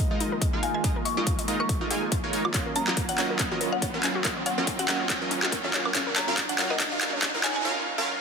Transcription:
Already playing: D#3 F3 G#3 A#3 F4, riser
0.11 A#1 G#3 D#4 F4 A#4 D#5
0.20 D#4, closed hi-hat
0.32 A#4
0.42 D#5, kick, closed hi-hat
0.53 A#1 G#3 D#4 F4 A#4 F5
0.63 F5 G#5, closed hi-hat
0.74 D#5 G#5
0.84 G#3 D#4 F4 A#4 D#5, kick, closed hi-hat
0.96 A#4
1.05 D#5 C#6, closed hi-hat
1.17 A#1 G#3 D#4 F4 A#4 D#5 C#6
1.27 F5, kick, closed hi-hat
1.39 D#5, closed hi-hat
1.48 A#1 G#3 D#4 F4 A#4 D#5, closed hi-hat
1.60 A#4 C#6
1.69 D#5, kick, closed hi-hat
1.81 A#1 G#3 D#4 F4 A#4 D#5
1.90 A#1 G#3 D#4 F4 A#4 F5 G#5, closed hi-hat
2.02 G#4
2.12 F4, kick, closed hi-hat
2.24 A#1 G#3 D#4 F4 A#4 C#5
2.33 A#1 G#3 D#4 F4 A#4 C#5, closed hi-hat
2.45 F4, high woodblock
2.54 D#3 F#3 C#4 F4 A#4 C#5 D#5, kick, clap, closed hi-hat
2.66 A#4
2.76 C#4 A#5, closed hi-hat
2.87 D#1 F#3 C#4 F4 F#4 A#4 D#5, clap
2.97 A#4, kick, closed hi-hat
3.09 C#5 F#5, closed hi-hat
3.18 F#3 C#4 F4 A#4 C#5 D#5 F#5, clap, closed hi-hat
3.30 A#4
3.39 C#4, kick, clap, closed hi-hat
3.51 F#3 C#4 F4 F#4 A#4 D#5
3.61 A#4, closed hi-hat
3.72 C#5 F#5
3.82 C#5, kick, closed hi-hat
3.94 F#3 C#4 F4 A#4 F5
4.03 C#4, clap, closed hi-hat
4.15 F#4
4.25 F#3 C#4 F4 A#4 D#5, kick, clap, closed hi-hat
4.37 C#5
4.46 C#5 F#5, closed hi-hat
4.58 F#3 C#4 F4 A#4 D#5
4.67 C#4, kick, closed hi-hat
4.79 F#4 F#5, closed hi-hat
4.88 F#3 C#4 F4 A#4 D#5 F#5, clap, closed hi-hat
5.00 C#5
5.10 C#5, kick, clap, closed hi-hat
5.21 F#3 C#4 F4 A#4 D#5
5.31 C#4, closed hi-hat
5.43 F#4, clap
5.52 A#4, kick, closed hi-hat
5.64 F#3 C#4 F4 A#4 C#5 F5
5.74 C#5, clap, closed hi-hat
5.85 A#4, high woodblock
5.95 F#1 C#3 F#3 C#4 F4 A#4 F5, kick, clap, closed hi-hat
6.07 A#4
6.16 C#5 A#5, clap, closed hi-hat
6.28 F#1 F#3 C#4 F4 A#4 F5
6.37 F5, kick, clap, closed hi-hat
6.49 C#5 F#5, closed hi-hat
6.59 F#3 C#4 F4 A#4 F5 F#5, clap, closed hi-hat
6.70 A#4 D#5
6.80 C#5, kick, clap, closed hi-hat
6.92 F#3 C#4 F4 A#4 F5
7.01 F5, clap, closed hi-hat
7.13 C#5
7.22 C#4, kick, clap, closed hi-hat
7.34 F#3 C#4 F4 A#4 F#5
7.44 C#5 G#5, clap, closed hi-hat
7.56 F5 G#5
7.65 F#3 C#4 F4 A#4 F5
7.98 F#3 C#4 F4 A#4 F5

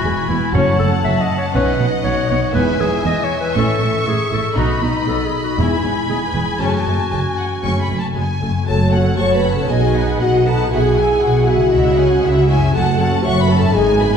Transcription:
Already playing: E2 B2 B3 E4 F#4 G#5 B5
0.04 E1 E2 G#3 B4
0.21 E4
0.29 E1 E2 B3 E4
0.38 B4
0.53 F#1 F#2 A3 C#4 F#4 C#5 F#5 A5
0.71 F#3
0.79 F#1 F#2 A3 A4
0.88 C#4
1.04 F#1 F#2 F#3 A4 E5
1.21 F#4 D#5
1.38 A4 C#5
1.54 B1 B2 C#4 D#4 B4 D#5 F#5
1.72 F#3
1.79 B1 B2 B3
1.88 D#4
2.03 B1 B2 F#3 C#5
2.22 F#4
2.29 B1 B2 B3 C#5
2.38 C#5
2.54 E1 E2 G#3 B3 E4 B4 E5 G#5
2.71 G#3
2.79 E1 E2 G#3 G#4
2.88 E4
3.04 E1 E2 E3 D#5 E5
3.22 G#4 C#5
3.39 B4 E5
3.55 A1 A2 C#4 E4 A4 C#6
3.73 C#4
3.81 A1 A2 A3
3.90 E4
4.06 A1 A2 E3 G#4 E5
4.23 C#5
4.32 A1 A2 A3 A4
4.40 E5
4.56 B1 B2 B3 D#4 F#4 D#5 B5
4.74 B3
4.82 B1 B2 B3 D#4
4.91 D#4
5.07 B1 B2 F#3 A4 B4
5.24 D#4 G#4
5.41 F#4 B4
5.58 E1 E2 B3 E4 G#4 G#5
5.75 B3
5.83 E1 E2 B3
5.92 E4
6.08 E1 E2 G#3 G#4
6.26 B4
6.34 E1 E2 B3 G#4
6.43 B4
6.59 F#1 F#2 A3 C#4 F#4 G#4 A5
6.78 A3
6.86 F#1 F#2 A3
6.95 C#4
7.11 F#1 F#2 G#3 G#4 A5
7.29 A4
7.37 F#5
7.46 G#4
7.63 F#1 F#2 C#3 A3 C#4 G#4 C#6
7.80 A3 B5
7.89 F#1 F#2 A3
7.98 C#4 A5
8.15 F#1 F#2 G#3 G#4 G#5
8.32 A4
8.41 F#1 F#2 A3
8.49 F#2 G#4
8.53 A3
8.58 C#4
8.62 F#4
8.67 F#1 F#2 A3 F#4 A4 C#5 A5
8.92 C#4 F#4 A4 F#5
9.17 F#1 F#2 A3 F#4 C#5 A5 C#6
9.34 B4 B5
9.43 C#4 A4 F#5
9.52 B2 A4 A5
9.56 B3
9.61 D#4
9.65 B1 B2 F#4 G#4 D#5
9.69 B3 D#5 G#5
9.94 D#4 B4 F#5
10.20 B1 B2 B3 F#4 D#5 F#5
10.45 D#4 A4 B4 F#5 A5
10.53 B2
10.58 B3
10.62 E4
10.67 B2 F#4
10.71 B1 F#4 G#4 E5 F#5 G#5
10.96 E4 G#4 G#5
11.22 B1 B2 F#4 G#4 F#5
11.47 E4 F#4 G#4 E5 F#5 G#5
11.55 C#3
11.60 G#3
11.64 E4
11.69 G#3 E4 C#5 D#5
11.73 C#2 C#3 E5
11.98 C#4 G#4 C#5 G#5
12.23 C#2 C#3 G#3 E4 E5
12.48 C#4 E4 G#4 E5 G#5
12.56 F#2
12.61 A3
12.65 F#4
12.69 C#5
12.74 F#1 F#2 A3 F#4 A4 F#5 A5
12.99 C#4 F#4 A4 F#5 A5
13.23 F#1 F#2 A3 F#4 C#5 E5 F#5 C#6
13.40 B4 B5
13.49 C#4 A4 A5
13.56 G#2 A4 A5
13.61 B3
13.66 D#4
13.70 G#4
13.74 G#1 G#2 G#3 D#4 D#5 G#5
14.00 B3 G#4 B4 B5

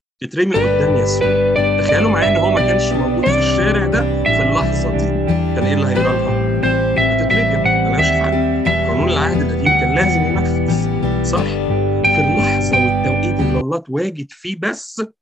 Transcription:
0.54 G1 G2 D3 G3 B3 D4 G4 B4
0.88 G1 G4
1.21 G1 G3 B3 D4 G4 B4
1.56 G1 G3 B3 D4 G4 D5
1.89 G1 G3 B3 D4 D5
1.94 G4
2.22 G1 D4 E5
2.56 B1 G3 B3 D4 G4 D5
2.61 G4
2.91 G3 B3 D4 G4
3.24 C2 C3 E3 G3 D4 G4 D5
3.59 C2 G4
3.92 C2 E3 G3 D4 G4
4.26 A1 E3 G3 D4 G4 E5
4.61 C2 E3 G3 D4 G4
4.94 C2 D4
5.28 E2 E3 G3 D4 G4
5.61 G2 G3 D4 G4
5.95 A1 A2 E3 G3 C4 G4 C5
6.28 A1 G4
6.63 A1 E3 G3 C4 G4 C5
6.96 A1 E3 G3 C4 G4 E5
7.30 A1 E3 G3 C4 G4 E5
7.64 A1 C4 F#5
7.98 D#2 G3 C4 G4 E5
8.32 G3 C4 G4
8.65 E1 E2 B2 E3 G3 B3 G4 E5
8.99 E1 G4
9.33 E1 E3 G3 B3 G4
9.66 D2 E3 G3 B3 G4 F#5
10.01 E1 E3 G3 B3 G4
10.34 E1 B3
10.68 A1 E3 G3 B3 G4
11.02 B1 E3 G3 B3 G4
11.36 G1 G2 D3 G3 B3 D4 G4
11.70 G1 G4
12.04 G1 G3 B3 D4 G4 G5
12.37 G1 G3 B3 D4 G4
12.72 G1 G3 B3 D4 G4 G5
13.05 G1 D4
13.39 D2 G3 B3 D4 G4

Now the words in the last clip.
تترمي قدام يسوع. تخيلوا معايا إن هو ما كانش موجود في الشارع ده في اللحظة دي. كان إيه اللي هيجرى لها؟ هتترجم. ملهاش حل. قانون العهد القديم كان لازم ينفذ. صح؟ في اللحظة والتوقيت اللي الله تواجد فيه بس